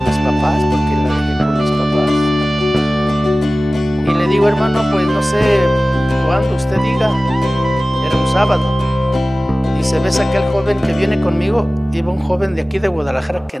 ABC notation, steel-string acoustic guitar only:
X:1
M:4/4
L:1/16
Q:1/4=89
K:Dmix
V:1 name="Steel-string acoustic guitar"
[D,A,DFd]2 [A,DFd] [DFd] [D,A,DFd]2 [A,DFd]3 [DFd] [A,DFd] [DFd] [D,A,DFd]2 [A,DFd] [DFd] | [D,A,DFd]2 [A,DFd] [DFd] [D,A,DFd]2 [A,DFd]3 [DFd] [A,DFd] [DFd] [D,A,DFd]2 [A,DFd]2 | [C,E,G,CEc]2 [G,CEc] [G,CEc] [C,E,G,CEc]2 [G,CEc]3 [G,CEc] [G,CEc] [G,CEc] [C,E,G,CEc]2 [G,CEc] [G,CEc] | [C,E,G,CEc]2 [G,CEc] [G,CEc] [C,E,G,CEc]2 [G,CEc]3 [G,CEc] [G,CEc] [G,CEc] [C,E,G,CEc]2 [G,CEc] [G,CEc] |
[D,A,DFd]16 |]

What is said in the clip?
mis papás, porque la dejé con mis papás. Y le digo, hermano, pues no sé cuándo usted diga. Era un sábado. Dice, ¿ves aquel joven que viene conmigo? Iba un joven de aquí de Guadalajara que